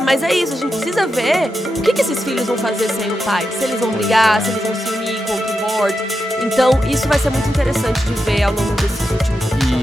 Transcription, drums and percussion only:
0.10 cross-stick soft
0.10 closed hi-hat medium
0.10 shaker medium
0.20 closed hi-hat soft
0.31 cross-stick medium
0.31 open hi-hat loud
0.31 shaker loud
0.41 closed hi-hat soft
0.41 shaker soft
0.51 closed hi-hat loud
0.51 shaker soft
0.62 cross-stick soft
0.62 closed hi-hat soft
0.72 open hi-hat loud
0.72 shaker medium
0.82 cross-stick medium
0.82 closed hi-hat soft
0.82 shaker soft
0.93 closed hi-hat loud
0.93 shaker soft
1.03 closed hi-hat soft
1.13 cross-stick soft
1.13 open hi-hat loud
1.13 shaker medium
1.24 closed hi-hat soft
1.24 shaker soft
1.34 cross-stick medium
1.34 closed hi-hat loud
1.34 shaker medium
1.44 closed hi-hat soft
1.55 open hi-hat loud
1.55 shaker medium
1.65 cross-stick soft
1.65 closed hi-hat soft
1.65 shaker soft
1.75 closed hi-hat medium
1.75 shaker medium
1.86 cross-stick medium
1.86 closed hi-hat soft
1.86 shaker soft
1.96 open hi-hat loud
1.96 shaker loud
2.06 closed hi-hat soft
2.06 shaker soft
2.16 cross-stick soft
2.16 closed hi-hat medium
2.16 shaker medium
2.27 closed hi-hat soft
2.27 shaker soft
2.37 cross-stick medium
2.37 open hi-hat loud
2.37 shaker medium
2.47 closed hi-hat soft
2.47 shaker soft
2.58 closed hi-hat loud
2.58 shaker medium
2.69 cross-stick soft
2.69 closed hi-hat soft
2.78 open hi-hat loud
2.78 shaker medium
2.89 cross-stick medium
2.89 shaker soft
3.00 closed hi-hat loud
3.00 shaker medium
3.10 closed hi-hat soft
3.20 cross-stick soft
3.20 open hi-hat loud
3.20 shaker loud
3.31 closed hi-hat soft
3.31 shaker soft
3.40 closed hi-hat medium
3.40 shaker medium
3.51 closed hi-hat soft
3.60 open hi-hat loud
3.60 shaker loud
3.72 closed hi-hat soft
3.72 shaker soft
3.82 closed hi-hat medium
3.82 shaker medium
3.93 closed hi-hat soft
4.02 open hi-hat loud
4.02 shaker loud
4.13 closed hi-hat soft
4.13 shaker soft
4.23 closed hi-hat medium
4.23 shaker medium
4.34 closed hi-hat soft
4.44 open hi-hat loud
4.44 shaker loud
4.55 closed hi-hat soft
4.55 shaker soft
4.65 closed hi-hat loud
4.65 shaker medium
4.75 closed hi-hat soft
4.86 open hi-hat loud
4.86 shaker loud
4.96 closed hi-hat soft
4.96 shaker soft
5.06 closed hi-hat medium
5.06 shaker medium
5.17 closed hi-hat soft
5.17 shaker soft
5.27 open hi-hat loud
5.27 shaker medium
5.36 shaker soft
5.48 closed hi-hat medium
5.48 shaker medium
5.58 closed hi-hat soft
5.58 shaker soft
5.68 open hi-hat loud
5.68 shaker medium
5.78 closed hi-hat soft
5.78 shaker soft
5.89 closed hi-hat medium
5.89 shaker soft
6.00 closed hi-hat soft
6.10 open hi-hat loud
6.10 shaker loud
6.20 closed hi-hat soft
6.20 shaker soft
6.30 closed hi-hat loud
6.30 shaker medium
6.41 closed hi-hat soft
6.51 open hi-hat loud
6.51 shaker loud
6.61 closed hi-hat soft
6.61 shaker soft
6.72 kick loud
6.72 closed hi-hat loud
6.72 shaker medium
6.82 cross-stick soft
6.82 closed hi-hat soft
6.82 shaker soft
6.93 open hi-hat loud
6.93 shaker medium
7.02 cross-stick medium
7.02 shaker soft
7.13 kick loud
7.13 clap loud
7.13 closed hi-hat loud
7.13 shaker medium
7.24 closed hi-hat soft
7.24 shaker soft
7.34 cross-stick soft
7.34 open hi-hat loud
7.34 shaker medium
7.44 closed hi-hat soft
7.44 shaker soft
7.55 kick loud
7.55 cross-stick soft
7.55 closed hi-hat loud
7.55 shaker medium
7.65 closed hi-hat soft
7.75 cross-stick medium
7.75 open hi-hat loud
7.75 shaker medium
7.86 closed hi-hat soft
7.86 shaker soft
7.96 kick loud
7.96 clap loud
7.96 closed hi-hat loud
7.96 shaker medium
8.06 cross-stick soft
8.06 closed hi-hat soft
8.06 shaker soft
8.16 open hi-hat loud
8.16 shaker loud
8.27 cross-stick soft
8.27 closed hi-hat soft
8.27 shaker soft
8.37 kick loud
8.37 closed hi-hat medium
8.37 shaker medium
8.48 cross-stick medium
8.48 closed hi-hat soft
8.48 shaker soft
8.57 open hi-hat loud
8.57 shaker loud
8.68 closed hi-hat soft
8.68 shaker soft
8.79 kick loud
8.79 cross-stick soft
8.79 clap loud
8.79 closed hi-hat medium
8.79 shaker medium
8.89 closed hi-hat soft
8.89 shaker soft
8.99 open hi-hat loud
8.99 shaker medium
9.09 closed hi-hat soft
9.09 shaker soft
9.20 kick loud
9.20 cross-stick medium
9.20 closed hi-hat loud
9.20 shaker medium
9.31 closed hi-hat soft
9.41 open hi-hat loud
9.41 shaker medium
9.51 cross-stick soft
9.51 shaker soft
9.62 kick loud
9.62 clap loud
9.62 closed hi-hat loud
9.62 shaker medium
9.72 cross-stick soft
9.72 closed hi-hat soft
9.72 shaker soft

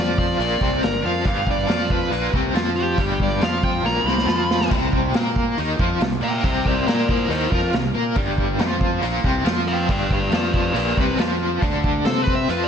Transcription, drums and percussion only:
0.18 kick medium
0.40 open hi-hat soft
0.61 kick medium
0.61 snare soft
0.83 snare loud
0.83 open hi-hat soft
1.25 kick loud
1.25 open hi-hat soft
1.47 kick medium
1.68 snare loud
1.68 open hi-hat soft
1.90 kick medium
2.12 open hi-hat medium
2.34 kick medium
2.34 snare soft
2.55 snare loud
2.55 open hi-hat medium
2.98 kick loud
2.98 open hi-hat medium
3.20 kick medium
3.41 snare loud
3.41 open hi-hat medium
3.63 kick medium
3.86 snare medium
4.08 snare medium
4.18 snare medium
4.29 snare medium
4.51 snare medium
4.61 snare medium
4.71 kick loud
4.71 open hi-hat soft
4.71 crash medium
4.93 kick medium
5.14 snare loud
5.14 open hi-hat medium
5.36 kick medium
5.58 open hi-hat medium
5.79 kick medium
6.01 snare loud
6.01 open hi-hat medium
6.44 kick loud
6.44 open hi-hat medium
6.66 kick medium
6.88 snare loud
6.88 open hi-hat medium
7.09 kick medium
7.31 open hi-hat medium
7.52 kick medium
7.52 snare soft
7.73 snare loud
7.73 open hi-hat soft
8.16 kick loud
8.16 open hi-hat medium
8.38 kick medium
8.59 snare loud
8.59 open hi-hat soft
8.81 kick medium
9.02 open hi-hat medium
9.24 kick medium
9.24 snare soft
9.46 snare loud
9.46 open hi-hat medium
9.89 kick loud
9.89 open hi-hat medium
10.11 kick medium
10.32 snare loud
10.32 open hi-hat medium
10.54 kick medium
10.76 open hi-hat medium
10.97 kick medium
10.97 snare soft
11.18 snare loud
11.18 open hi-hat medium
11.62 kick loud
11.62 open hi-hat medium
11.84 kick medium
12.05 snare loud
12.05 open hi-hat medium
12.27 kick medium
12.49 open hi-hat medium

